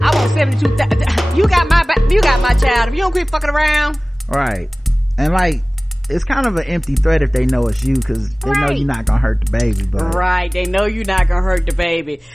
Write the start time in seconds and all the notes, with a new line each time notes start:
Already playing: G#2
0.12 snare, closed hi-hat
0.16 snare
0.19 snare
0.22 cross-stick, snare, closed hi-hat
0.52 closed hi-hat
0.65 kick, cross-stick
0.78 closed hi-hat
0.91 kick, cross-stick
1.04 D#2, closed hi-hat
1.18 snare, closed hi-hat
1.31 closed hi-hat
1.44 kick
1.57 cross-stick, closed hi-hat
1.70 F#1, closed hi-hat
1.83 closed hi-hat
1.97 D#1, cross-stick
2.10 closed hi-hat
2.23 cross-stick, snare, closed hi-hat
2.36 closed hi-hat
2.40 closed hi-hat
2.45 closed hi-hat
2.49 G#1, closed hi-hat
2.54 closed hi-hat
2.58 closed hi-hat
2.62 cross-stick, closed hi-hat
2.67 cross-stick
2.71 cross-stick
2.75 F1, cross-stick, closed hi-hat
2.80 cross-stick
2.84 cross-stick
3.15 closed hi-hat
3.28 closed hi-hat
3.41 closed hi-hat
3.68 closed hi-hat
3.74 closed hi-hat
3.94 closed hi-hat
4.20 closed hi-hat
4.33 closed hi-hat
4.47 closed hi-hat
4.51 closed hi-hat
4.55 closed hi-hat
4.73 closed hi-hat
4.86 F1, closed hi-hat
5.25 closed hi-hat
5.39 closed hi-hat
5.52 closed hi-hat
5.78 closed hi-hat
5.91 closed hi-hat
6.04 closed hi-hat
6.44 closed hi-hat
6.57 closed hi-hat
6.83 closed hi-hat
6.97 G#1, closed hi-hat
7.36 closed hi-hat
7.49 closed hi-hat
7.62 closed hi-hat
7.66 closed hi-hat
7.69 closed hi-hat
7.72 closed hi-hat
7.76 closed hi-hat
7.79 closed hi-hat
7.82 closed hi-hat
7.85 closed hi-hat
7.95 closed hi-hat
8.02 closed hi-hat
8.15 closed hi-hat
8.41 closed hi-hat
8.55 closed hi-hat
8.68 closed hi-hat
8.94 closed hi-hat
9.07 G#1, closed hi-hat
9.47 closed hi-hat
9.60 closed hi-hat
9.73 closed hi-hat
9.76 closed hi-hat
9.78 closed hi-hat
9.81 closed hi-hat
9.84 closed hi-hat
9.99 closed hi-hat
10.12 closed hi-hat
10.52 closed hi-hat
10.65 closed hi-hat
10.78 closed hi-hat
11.05 closed hi-hat
11.18 F1, closed hi-hat
11.57 closed hi-hat
11.70 closed hi-hat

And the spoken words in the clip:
I want seventy two. You got my you got my child. If you don't quit fucking around, right? And like, it's kind of an empty threat if they know it's you because they right. know you're not gonna hurt the baby. But right, they know you're not gonna hurt the baby.